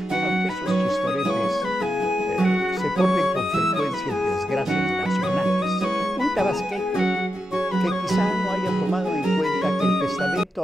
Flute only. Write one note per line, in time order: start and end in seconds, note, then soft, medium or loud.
0.08 0.45 F#4 medium
0.47 0.67 B4 medium
0.66 1.23 C#5 medium
1.24 1.63 C#5 medium
1.62 1.82 B4 medium
1.81 2.40 G#4 medium
2.38 2.79 F#4 medium
2.77 2.97 B4 medium
2.96 3.36 C#5 medium
3.35 3.54 D#5 medium
3.52 3.74 E5 medium
3.73 3.90 C#5 medium
3.91 4.10 B4 medium
4.09 4.47 G#4 medium
4.47 4.65 G#4 medium
4.66 5.05 F#4 medium
5.03 5.23 B4 medium
5.22 5.64 C#5 medium
5.62 5.79 D#5 medium
5.80 6.16 C#5 medium
6.19 6.39 B4 medium
6.37 6.58 G#4 medium
6.76 6.97 G#4 medium
6.95 7.27 F#4 medium
7.51 7.70 C#5 medium
7.71 7.93 B4 medium
7.91 8.01 C#5 medium
8.02 8.11 C#5 soft
8.09 8.87 B4 medium
9.05 9.22 G#4 medium
9.23 9.63 A#4 medium
9.62 9.82 C#5 medium
9.80 10.02 D#5 medium
10.00 10.17 C#5 medium
10.18 10.39 F#5 medium
10.37 10.43 D#5 medium